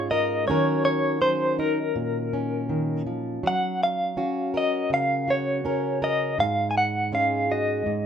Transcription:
Already playing: steel-string acoustic guitar G#2 G#3 C#4 F4, clean electric guitar C#5
0.11 steel-string acoustic guitar A#4, clean electric guitar D#5
0.48 steel-string acoustic guitar D#3 F#3 C#4 F#4 A#4, clean electric guitar C#5
0.85 clean electric guitar C#5
1.21 steel-string acoustic guitar F#3 C#4, clean electric guitar C5
1.59 steel-string acoustic guitar D#4, clean electric guitar A#4
1.96 steel-string acoustic guitar A#2
2.33 steel-string acoustic guitar C#4
2.69 steel-string acoustic guitar D#3
3.06 steel-string acoustic guitar F3
3.43 steel-string acoustic guitar F#3
3.47 clean electric guitar F#5
3.83 clean electric guitar F5
4.17 steel-string acoustic guitar C#4 F#4
4.54 steel-string acoustic guitar A#4, clean electric guitar D#5
4.90 steel-string acoustic guitar C#3, clean electric guitar F5
5.28 steel-string acoustic guitar F#4, clean electric guitar C#5
5.65 steel-string acoustic guitar C#4 A#4
6.02 steel-string acoustic guitar A#4, clean electric guitar D#5
6.38 steel-string acoustic guitar G#2, clean electric guitar F5
6.71 clean electric guitar G#5
6.78 clean electric guitar F#5
7.12 steel-string acoustic guitar G#3 C#4, clean electric guitar F5
7.51 steel-string acoustic guitar F#4, clean electric guitar D#5
7.86 steel-string acoustic guitar G#2

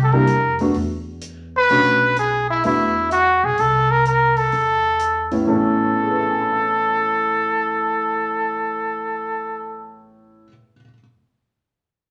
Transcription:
Already playing: upright bass C2
0.04 trumpet A4
0.12 grand piano G3 A#3 D4 E4, trumpet A#4, kick
0.27 upright bass F2, closed hi-hat
0.59 grand piano A3 B3 D4 F#4, open hi-hat
0.74 upright bass E2, open hi-hat
1.21 closed hi-hat
1.57 trumpet B4
1.69 upright bass B1, grand piano A3 C#4 D4 F#4, open hi-hat
2.16 trumpet G#4, closed hi-hat
2.50 trumpet E4
2.64 upright bass E2, grand piano A3 B3 D4 F#4, trumpet E4, open hi-hat
3.11 trumpet F#4, closed hi-hat
3.43 upright bass B1, trumpet G#4
3.58 upright bass C2, trumpet A4, open hi-hat
3.91 trumpet A#4
4.05 trumpet A#4, closed hi-hat
4.37 trumpet A4, open hi-hat
4.52 upright bass E2, open hi-hat
4.99 closed hi-hat
5.31 grand piano A2 A3 B3 C#4 E4, open hi-hat
5.47 upright bass A1, grand piano A2 E3 B3 C#4, trumpet A4
5.96 grand piano E4
6.03 grand piano G#4
6.11 grand piano B4
6.20 grand piano E5
6.30 grand piano G#5
6.41 grand piano B5
6.52 grand piano E6

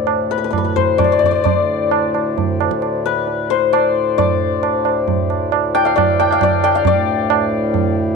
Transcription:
Already playing: harmonium D2 A2, santur C5 D5 E5
0.07 tabla na
0.31 santur B4
0.38 santur B4
0.44 santur B4
0.50 santur B4, tabla na, tabla ge
0.58 santur B4
0.65 santur B4
0.76 santur C5, tabla ge
0.98 santur D5, tabla na, tabla ge
1.04 santur D5
1.12 santur D5
1.19 santur D5
1.23 santur D5, tabla ge
1.31 santur D5
1.44 harmonium D2 A2, santur D5, tabla tin, tabla ge
1.91 tabla na
2.15 tabla na
2.38 tabla tin, tabla ge
2.60 tabla na
2.71 tabla ke
2.82 tabla na
3.06 santur B4
3.27 tabla tin
3.50 santur C5
3.73 santur D5, tabla na
4.18 santur D5, tabla tin, tabla ge
4.63 tabla na
4.85 tabla na
5.08 tabla tin, tabla ge
5.30 tabla na
5.52 tabla na
5.75 santur G5, tabla na
5.85 santur F5, tabla na
5.96 santur D5, tabla na, tabla ge
6.20 santur G5, tabla na
6.31 santur F5, tabla na
6.41 santur D5, tabla na, tabla ge
6.64 santur G5, tabla na
6.75 santur F5, tabla na
6.85 harmonium D2 A2, santur D5, tabla tin, tabla ge
7.30 tabla na
7.74 tabla tin, tabla ge

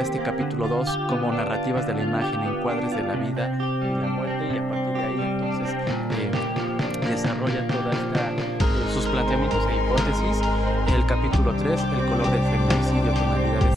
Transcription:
Already playing: clean electric guitar D#3 A#3 C4 G4 C5
0.18 clean electric guitar A#3
0.40 clean electric guitar D3
0.64 clean electric guitar F4
0.87 clean electric guitar G4
1.09 clean electric guitar B3
1.32 clean electric guitar D4
1.53 clean electric guitar F4
1.76 clean electric guitar D3
2.00 clean electric guitar F4
2.22 clean electric guitar G4
2.45 clean electric guitar B3
2.69 clean electric guitar D4
2.92 clean electric guitar F4
3.14 clean electric guitar C3
3.37 clean electric guitar C4
3.60 clean electric guitar G4
3.82 clean electric guitar G3
4.04 clean electric guitar D4
4.27 clean electric guitar C4
4.50 clean electric guitar C3
4.73 clean electric guitar C4
4.95 clean electric guitar G4
5.19 clean electric guitar G3
5.42 clean electric guitar D4
5.65 clean electric guitar C4
5.87 clean electric guitar A#2, snare
6.10 clean electric guitar A#3, snare
6.33 clean electric guitar G4, snare
6.56 clean electric guitar F3, snare
6.79 clean electric guitar D4, snare
7.02 clean electric guitar A#3, snare
7.24 clean electric guitar A#2, snare
7.47 clean electric guitar A#3, snare
7.69 clean electric guitar G4, snare
7.92 clean electric guitar F3, snare
8.15 clean electric guitar D4, snare
8.38 clean electric guitar A#3, snare
8.60 upright bass G#1, steel-string acoustic guitar G#3 C4 D#4 A#4, clean electric guitar G#3 A#4, string section A#4 D#5 G#5 C6, kick, closed hi-hat, crash
8.83 clean electric guitar D#4
9.05 clean electric guitar A#4, closed hi-hat
9.27 clean electric guitar C4
9.51 upright bass G#1, steel-string acoustic guitar G#3 C4 D#4 A#4, clean electric guitar A#4, closed hi-hat
9.72 clean electric guitar D#4
9.96 clean electric guitar G#3 A#4, steel-string acoustic guitar G#3 C4 D#4 A#4, snare, closed hi-hat
10.18 clean electric guitar D#4
10.41 clean electric guitar A#4, closed hi-hat
10.63 clean electric guitar C4
10.86 upright bass A#1, steel-string acoustic guitar C4 D#4 A#4, clean electric guitar A#4, kick, closed hi-hat
11.09 clean electric guitar D#4
11.32 upright bass C2, clean electric guitar C3 G4, steel-string acoustic guitar C3 D#3 G3 C4 D4 G4, string section C5 D5 G5 D6, kick, closed hi-hat
11.54 clean electric guitar D4
11.77 clean electric guitar G4, closed hi-hat
12.00 clean electric guitar C4
12.22 upright bass C2, steel-string acoustic guitar G3 C4 D4, clean electric guitar G4, closed hi-hat
12.26 steel-string acoustic guitar G4
12.45 clean electric guitar D4
12.68 clean electric guitar C3 G4, steel-string acoustic guitar D#3 G3 C4 D4 G4, snare, closed hi-hat
12.72 steel-string acoustic guitar C3
12.92 clean electric guitar D4
13.14 clean electric guitar G4, snare, closed hi-hat
13.36 clean electric guitar C4
13.59 upright bass G#1, steel-string acoustic guitar D4 G4, clean electric guitar G4, kick, closed hi-hat
13.63 steel-string acoustic guitar G3 C4

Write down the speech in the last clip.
este capítulo 2 como narrativas de la imagen, encuadres de la vida y la muerte y a partir de ahí entonces eh, desarrolla toda esta eh, sus planteamientos e hipótesis. El capítulo 3, el color del feminicidio, tonalidades